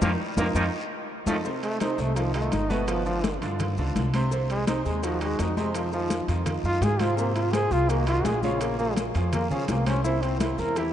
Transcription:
0.01 F2 D#3 F3 A#3 D#4 F4 A#4, low bongo, high conga, high timbale, long guiro, maracas
0.37 F2 D#3 F3 A#3 D#4 F4 A#4, low bongo, high conga, high timbale, long guiro, maracas
0.54 F2 D#3 F3 A#3 D#4 F4 A#4, low bongo, high conga, high timbale, long guiro, maracas
1.26 F2 D#3 F3 A3 D#4 F4 A4, low bongo, high conga, high timbale, long guiro, maracas
1.45 C3 C4 C5, high bongo, high conga, long guiro, maracas
1.63 A3, high bongo, high conga, high timbale, maracas
1.80 C3 C4 D#4 C5, high bongo, high conga, high timbale, short guiro, maracas
1.98 C2 A3, high conga, short guiro, maracas
2.16 D#3 F3 D#4 F4, high bongo, high conga, high timbale, long guiro, maracas
2.34 D#3 A3 D#4 F4, high conga, high timbale, maracas
2.52 G1 D#4, high bongo, low bongo, high conga, high timbale, short guiro, maracas
2.70 B2 A3 B3 B4, high bongo, high conga, short guiro, maracas
2.88 F3, high bongo, high conga, high timbale, long guiro, maracas
3.06 D3 F3 D4 F4, high bongo, high conga, maracas
3.24 high bongo, high conga, high timbale, short guiro, maracas
3.41 G2 D3 D4 F4, high conga, high timbale, short guiro, maracas
3.60 high bongo, high conga, low conga, high timbale, long guiro, maracas
3.77 C#2 D3 D4 F4, high conga, maracas
3.96 C2, high bongo, low bongo, high conga, high timbale, short guiro, maracas
4.14 C3 C4 C5, high bongo, high conga, high timbale, short guiro, maracas
4.31 C3 C4 C5, high bongo, high conga, long guiro, maracas
4.50 G#3, high bongo, high conga, high timbale, maracas
4.67 C3 C4 D#4 C5, high bongo, high conga, high timbale, short guiro, maracas
4.85 D#2 G#3, high conga, short guiro, maracas
5.03 D#3 F3 D#4 F#4, high bongo, high conga, high timbale, long guiro, maracas
5.21 D#3 G#3 D#4 F#4, high conga, high timbale, maracas
5.39 F2 D#4, high bongo, low bongo, high conga, high timbale, short guiro, maracas
5.57 C3 G#3 C4 C5, high bongo, high conga, short guiro, maracas
5.74 F3, high bongo, high conga, high timbale, long guiro, maracas
5.93 D#3 F3 D#4 F4, high bongo, high conga, maracas
6.10 high bongo, high conga, high timbale, short guiro, maracas
6.28 F2 D#3 D#4 F4, high conga, high timbale, short guiro, maracas
6.46 high bongo, high conga, low conga, high timbale, long guiro, maracas
6.63 F#2 D#3 D#4 F4, high conga, maracas
6.81 G#2 G#4, high bongo, low bongo, high conga, high timbale, low timbale, short guiro, maracas
6.99 C3 C4 F4 C5, high bongo, high conga, high timbale, short guiro, maracas
7.17 C3 A#3 C4 C5, high bongo, high conga, long guiro, maracas
7.36 F4, high bongo, high conga, high timbale, maracas
7.53 C3 C4 G#4 C5, high bongo, high conga, high timbale, short guiro, maracas
7.71 C2 F4, high conga, short guiro, maracas
7.89 D#3 A#3 D#4 F#4, high bongo, high conga, high timbale, long guiro, maracas
8.07 D#3 D#4 F4 F#4, high conga, high timbale, maracas
8.24 A#1 G#4, high bongo, low bongo, high conga, high timbale, low timbale, short guiro, maracas
8.43 C#3 C#4 F4 C#5, high bongo, high conga, short guiro, maracas
8.60 A#3, high bongo, high conga, high timbale, long guiro, maracas
8.79 F3 A#3 F4 G#4, high bongo, high conga, maracas
8.96 high bongo, high conga, high timbale, short guiro, maracas
9.14 F2 F3 F4 G#4, high conga, high timbale, short guiro, maracas
9.33 A#3, high bongo, high conga, low conga, high timbale, long guiro, maracas
9.50 C#2 F3 C#4 F4 G#4, high conga, low conga, maracas
9.68 C2 A#3, high bongo, low bongo, high conga, high timbale, low timbale, short guiro, maracas
9.86 C3 C4 C#4 C5, high bongo, high conga, high timbale, short guiro, maracas
10.04 C3 C4 E4 C5, high bongo, high conga, long guiro, maracas
10.22 C4, high bongo, high conga, high timbale, maracas
10.40 C3 C4 E4 C5, high bongo, high conga, high timbale, short guiro, maracas
10.58 E2 A#4, high conga, short guiro, maracas
10.76 E3 E4 G4, high bongo, high conga, high timbale, long guiro, maracas

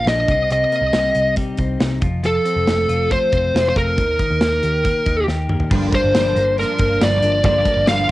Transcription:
Already playing: A#2 F3 A#3
0.06 A#1 D4 D#5, snare, closed hi-hat
0.28 C2 C3, kick, closed hi-hat
0.50 C3 D#5, closed hi-hat
0.72 A#3, closed hi-hat
0.82 C2 C4
0.93 C2 G3, snare, closed hi-hat
1.15 C2 D#4, closed hi-hat
1.36 G3, kick, closed hi-hat
1.57 C2 C4, kick, closed hi-hat
1.80 C2 D#4, snare, closed hi-hat
2.01 F1 F3, kick, closed hi-hat
2.24 F3 A4, closed hi-hat
2.45 C4, closed hi-hat
2.56 F1
2.67 F1 A3, snare, closed hi-hat
2.89 F1 F4, closed hi-hat
3.10 A3 C5, kick, closed hi-hat
3.32 F1 C4, kick, closed hi-hat
3.54 F1 F4, snare, closed hi-hat
3.69 C5
3.76 F1 A3 A#4, kick, closed hi-hat
3.97 D#2 D#3, kick, closed hi-hat
4.19 D#4, kick, closed hi-hat
4.31 D#2
4.40 A#3, snare, closed hi-hat
4.63 D#2 G4, closed hi-hat
4.84 A#3, kick, closed hi-hat
5.06 D#2 D#4, kick, closed hi-hat
5.27 D#2 G4, snare
5.49 D#2 A#3, mid tom
5.60 floor tom
5.70 G1 G2 D3 F3 A#3 D4, kick, crash, tambourine
5.92 F3 A#3 D4 C5, kick, closed hi-hat, tambourine
6.04 G1
6.14 G1 G2 D3 F3 A#3 D4, snare, closed hi-hat, tambourine
6.35 G1 F3 A#3 D4, closed hi-hat, tambourine
6.57 D3 F3 A#3 D4 A#4, closed hi-hat, tambourine
6.79 G1 F3 A#3 D4, kick, closed hi-hat
7.00 G1 G2 D3 F3 A#3 D4 D5, snare, closed hi-hat, tambourine
7.22 G1 F3 A#3 D4, closed hi-hat, tambourine
7.43 G1 G2 D3 F3 A#3 D4 D5, kick, closed hi-hat
7.65 F3 A#3 D4, kick, closed hi-hat, tambourine
7.76 G1
7.87 G1 G2 D3 F3 A#3 D4 F5, snare, closed hi-hat, tambourine

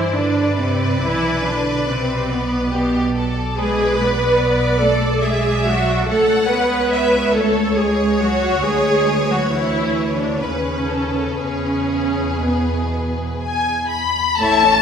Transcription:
Already playing: G2 E3 E4 C5 D5
0.13 D3 D4 B4
0.56 C3 C4
1.00 B1 E3 E4
1.43 D3 D4
1.86 C3 C4
2.29 B2 B3
2.72 B2 B3 G4
3.15 A4
3.57 G#3 G#4 B4 D5
3.99 B3 B4
4.39 D5
4.80 A3 A4
5.22 G#3 G#4 E5
5.65 F#3 F#4
6.06 C#2 A3 A4 C#5 F#5
6.49 B3 B4
6.92 E5
7.32 A3 A4 C#5
7.75 G#3 G#4
8.20 F#3 F#4
8.63 D2 G#3 G#4 B4
9.29 F#3 F#4
9.51 E3 E4
10.18 D3 D4
10.41 D#2 C#3 C#4 B4
10.89 A4
11.38 E2 C#3 C#4 G#4
12.42 B2 B3
13.42 G#5
13.89 B5
14.39 A1 A2 A3 E4 C#5 E5 A5
14.64 C#4 A4 C#5

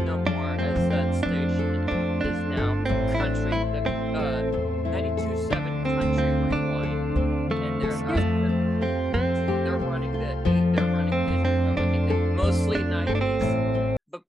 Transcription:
Already playing: F2 F3 A3 C4 F4 A4 D5 F5 C6
0.27 F3 D4
0.59 A3 C4
0.76 F2
0.90 C4 D4
1.23 F2 A3 C4 D4
1.58 F3 A4
1.88 F2 A3 C4 D4
2.21 F2 F3 D4
2.25 D4
2.57 G1 A3 A4
2.86 A2 E3 C4
2.90 A1 C5 E5
3.15 E4
3.20 A3 C4 D4
3.52 C4 E4
3.86 A1 A3 C4
4.19 E3 A4
4.52 E2 A3 C4
4.85 E3 E4
5.17 A3 A4
5.50 D2 D3 F3 D4 D5 F5
5.84 G3 C4
6.01 D2 A3
6.17 C4 F4
6.50 D2 A3 C4 D4
6.83 F3 A4
7.16 D2 A3 C4
7.49 E2 A3 F4
7.82 E2 A3 A4
8.15 F2 F3 A3 A4 G5 C6
8.48 C4
8.81 C4 F4 G4
9.14 F2 C4
9.47 A3 G4
9.80 C2 C4
10.13 A3 F4
10.45 F2 F3 D5 C6
10.78 F3 D4
11.12 A3 C4
11.28 F2
11.44 C4 D4
11.77 F2 A3 C4 D4
12.10 F3 A4
12.42 F2 A3 C4
12.75 F2 F3 D4
13.07 G1 A3 C4 A4
13.15 D4
13.21 C4
13.41 A1 A2 E3 A4 C5 E5
13.74 A3 C4

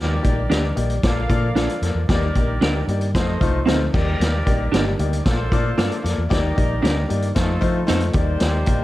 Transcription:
Already playing: D#2 D#3 G3 A#3 D#4 G4 A#4 D5
0.23 A#1 A#3 D#4 G4 D5, kick, closed hi-hat
0.49 D2 A#3 D4 D#4 G4 A#4 D5, snare, closed hi-hat
0.76 A#1 A#3 D#4 G4 D5, closed hi-hat
0.90 closed hi-hat
1.03 A#1 F3 A#3 F4 A4 A#4 D5 F5, kick, snare, closed hi-hat
1.29 A#2 A#3 F4 A4 D5, kick, closed hi-hat
1.55 A#1 A#3 D4 F4 A4 D5, snare, closed hi-hat
1.69 closed hi-hat
1.82 F2 A#3 F4 A4 D5, snare, closed hi-hat
1.95 E2
2.08 D#2 D#3 G3 A#3 D#4 G4 A#4 D5, kick, snare, closed hi-hat
2.35 A#1 A#3 D#4 G4 D5, kick, closed hi-hat
2.61 D2 A#3 D4 D#4 G4 A#4 D5, snare, closed hi-hat
2.88 G2 A#3 D#4 G4 D5, closed hi-hat
3.01 closed hi-hat
3.14 F2 F3 A3 D#4 F4 A4 C5 D#5, kick, snare, closed hi-hat
3.41 C2 A3 D#4 F4 C5, kick, closed hi-hat
3.66 D2 A3 C4 D#4 F4 A4 C5, snare, closed hi-hat
3.93 D#2 D#3 G3 A#3 D#4 G4 A#4 D5, kick, snare, crash
4.20 D#2, snare, closed hi-hat
4.46 A#1 A#3 D#4 G4 D5, kick, closed hi-hat
4.72 G1 A#3 D4 D#4 G4 A#4 D5, snare, closed hi-hat
4.99 D2 A#3 D#4 G4 D5, closed hi-hat
5.13 closed hi-hat
5.25 A#1 A3 A#3 F4 A4 C5 D5, kick, snare, closed hi-hat
5.52 A#2 A#3 F4 A4 D5, kick, closed hi-hat
5.78 G2 A#3 D4 F4 A4 D5, snare, closed hi-hat
5.92 closed hi-hat
6.03 F2 A#3 F4 A4 D5, snare, closed hi-hat
6.18 E2
6.29 D#2 D#3 G3 A#3 D#4 G4 A#4 D5, kick, snare, closed hi-hat
6.56 A#1 A#3 D#4 G4 D5, kick, closed hi-hat
6.81 D2 A#3 D4 D#4 G4 A#4 D5, closed hi-hat
6.85 snare
7.08 G2 A#3 D#4 G4 D5, closed hi-hat
7.22 closed hi-hat
7.35 F2 F3 A3 D#4 F4 A4 C5, kick, snare, closed hi-hat
7.61 F3 A3 D#4 F4 C5, kick, closed hi-hat
7.87 F2 A3 C4 D#4 F4 A4 C5, snare, closed hi-hat
8.00 closed hi-hat
8.13 D#2 D#3 G3 A#3 D#4 G4 C5 D5, kick, closed hi-hat
8.40 D#2, snare, closed hi-hat
8.66 A#1 A#3 D#4 G4 D5, kick, closed hi-hat

